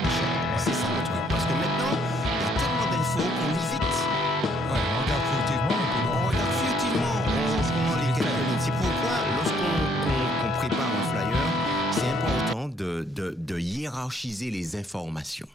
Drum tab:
CC |x-------|--------|--------|--------|
HH |--o-o-o-|o-o-o-o-|o-o-o-o-|o-o-o-o-|
SD |--o---o-|--o---o-|-oo---o-|--o---o-|
BD |o---o--o|o---o--o|o---o--o|o---o--o|

CC |--------|
HH |o-o-o-o-|
SD |--o---o-|
BD |o---o--o|